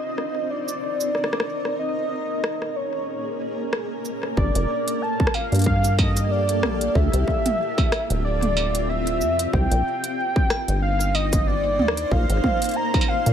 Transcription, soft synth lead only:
Already playing: D#5
0.50 D5
1.15 D5
1.79 D#5
2.76 C#5
4.37 D5
5.02 A5
5.34 F5
5.66 F5
5.99 D#5
6.31 D5
6.96 E5
8.24 D5
8.89 E5
9.53 G5
10.82 F5
11.15 D#5
11.47 D5
12.11 F5
12.76 A#5
13.08 F5

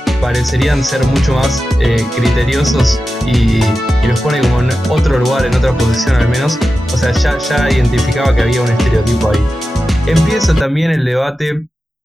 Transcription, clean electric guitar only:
0.07 D4 F#4 A4 C#5 A5
0.34 muted clean electric guitar stroke
0.48 muted clean electric guitar stroke
0.62 E4 G#4 B4 C#5
1.44 E4 G#4 B4 C#5
1.71 muted clean electric guitar stroke
1.85 E4 G#4 B4 C#5
2.12 muted clean electric guitar stroke
2.25 E4 G#4 B4 E5
2.53 muted clean electric guitar stroke
2.66 muted clean electric guitar stroke
2.80 E4 F#4 A4 C#5
3.61 E4 F#4 A4 E5 A5
3.89 F#5, muted clean electric guitar stroke
4.03 E4 F#4 A4 B4
4.30 F#5, muted clean electric guitar stroke
4.43 E4 F#4 A4 C#5 E5
4.70 C#5, muted clean electric guitar stroke
4.84 muted clean electric guitar stroke
4.97 D4 E4 A4 B4
5.79 D4 E4 A4 B4
6.07 muted clean electric guitar stroke
6.20 D4 E4 A4 C#5
6.48 muted clean electric guitar stroke
6.61 D4 E4 A4 B4
6.88 muted clean electric guitar stroke
7.03 muted clean electric guitar stroke
7.15 D4 F#4 A4 C#5
7.98 D4 F#4 A4 C#5
8.25 muted clean electric guitar stroke
8.39 D4 F#4 A4 C#5
8.66 muted clean electric guitar stroke
8.79 D4 F#4 A4 C#5
9.07 muted clean electric guitar stroke
9.21 muted clean electric guitar stroke
9.34 E4 G#4 B4 C#5
10.16 E4 G#4 B4 C#5
10.43 muted clean electric guitar stroke
10.57 E4 G#4

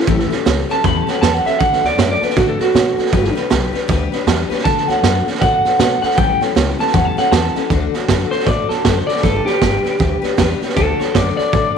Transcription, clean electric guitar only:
Already playing: E4
0.71 A5
0.85 B5
0.97 A5
1.09 F#5
1.21 A5
1.35 F#5
1.46 E5
1.59 F#5
1.86 D5
1.99 E5
2.11 D5
2.23 B4
2.37 F#4
2.49 A4
2.61 F#4
4.64 A5
4.88 F#5
5.41 F#5
5.80 F#5
6.02 F#5
6.17 G5
6.80 A5
6.94 F#5
7.05 A5
7.18 F#5
7.31 A5
8.31 C5
8.46 D5
8.69 A4
8.85 C5
9.07 D5
9.23 A4
9.46 G4
10.76 A4
10.99 C5
11.14 D5
11.37 D5

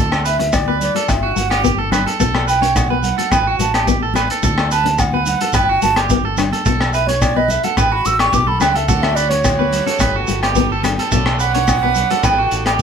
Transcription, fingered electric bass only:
Already playing: D2
1.09 G1
1.36 G1
2.20 B1
3.31 A1
3.59 A1
4.43 D2
5.54 G1
5.83 G1
6.66 B1
7.77 A1
8.06 A1
8.33 B1
8.62 C#2
8.89 D2
10.00 G1
10.29 G1
11.12 B1
12.23 A1
12.52 A1

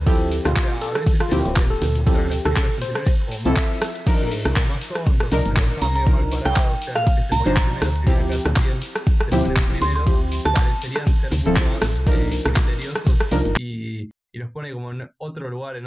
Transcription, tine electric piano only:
0.06 A4
0.45 F4
0.82 A4
1.20 F4
1.70 A4
2.07 A4
2.45 A4
2.82 C5
3.57 E5

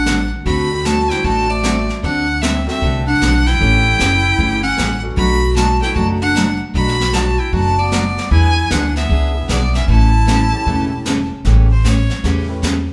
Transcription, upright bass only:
Already playing: A1
0.46 D2
1.25 A1
2.04 D2
2.83 C2
3.22 B1
3.61 A1
3.99 F#1
4.39 G1
4.79 A1
5.17 B1
5.96 F#1
6.75 B1
7.53 F#1
8.31 E2
8.71 D2
9.10 C#2
9.49 B1
9.88 A1
10.67 E1
11.45 A1
12.24 E2

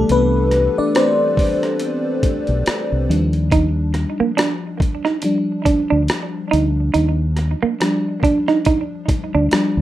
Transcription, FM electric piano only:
Already playing: E3 G3 A3 B3 D4 G4 A4 B4
0.12 B3 B4
0.78 D4 D5
0.96 C4 C5
3.09 F3 G3 D4
5.24 F3 G3 D4
7.81 F3 G3 D4
9.52 F3 G3 D4

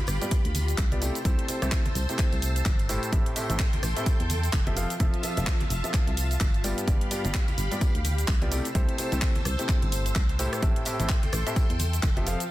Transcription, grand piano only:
0.22 G2 B3 F4 G4 D5
0.92 B3 F4 G4 D5
1.02 C3 A3 E4 G4 D5
1.25 C3 A3 E4 G4 C5
1.49 C3 A3 E4 G4 C5
1.62 C3 A3 E4 G4 C5
2.09 C3 A3 E4 G4 C5
2.89 A2 A3 E4 G4 C5
3.13 A2 C4 G4 A4 E5
3.36 A2 C4 G4 A4 E5
3.50 A2 C4 G4 A4 E5
3.97 A2 C4 G4 A4 E5
4.67 F3 C4 G4 A4 E5
4.77 F3 C4 F4 A4 F5
5.00 F3 C4 F4 A4 E5
5.23 F3 C4 F4 A4 E5
5.37 F3 C4 F4 A4 E5
5.84 F3 C4 F4 A4 E5
6.64 G2 B3 F4 G4 D5
6.87 G2 B3 F4 G4 D5
7.11 G2 B3 F4 G4 D5
7.25 G2 B3 F4 G4 D5
7.71 G2 B3 F4 G4 D5
8.42 B3 F4 G4 D5
8.52 C3 A3 E4 G4 D5
8.75 C3 A3 E4 G4 C5
8.98 C3 A3 E4 G4 C5
9.12 C3 A3 E4 G4 C5
9.59 C3 A3 E4 G4 C5
10.39 A2 A3 E4 G4 C5
10.63 A2 C4 G4 A4 E5
10.86 A2 C4 G4 A4 E5
11.00 A2 C4 G4 A4 E5
11.46 A2 C4 G4 A4 E5
12.17 F3 C4 G4 A4 E5
12.27 F3 C4 F4 A4 F5

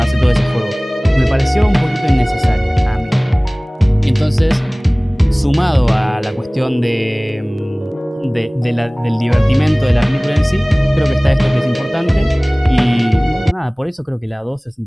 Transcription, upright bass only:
Already playing: C#2
1.05 C#2
2.09 A#1
2.44 D#2
3.81 G#1
4.85 F#1
5.20 C#2
9.33 G#1
10.37 F#1
10.72 C#2
12.09 C#2
13.13 A#1
13.47 D#2

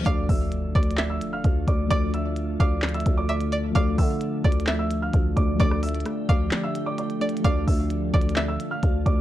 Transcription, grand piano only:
0.06 D5 D6
0.29 E5 E6
0.75 D5 D6
1.10 E5 E6
1.33 F5 F6
1.68 D5 D6
1.91 D5 D6
2.14 E5 E6
2.60 D5 D6
2.94 E5 E6
3.17 D5 D6
3.29 D5 D6
3.75 D5 D6
3.98 E5 E6
4.44 D5 D6
4.79 E5 E6
5.02 F5 F6
5.36 D5 D6
5.60 D5 D6
5.83 E5 E6
6.29 D5 D6
6.64 E5 E6
6.86 D5 D6
6.98 D5 D6
7.45 D5 D6
7.67 E5 E6
8.14 D5 D6
8.48 E5 E6
8.71 F5 F6
9.06 D5 D6

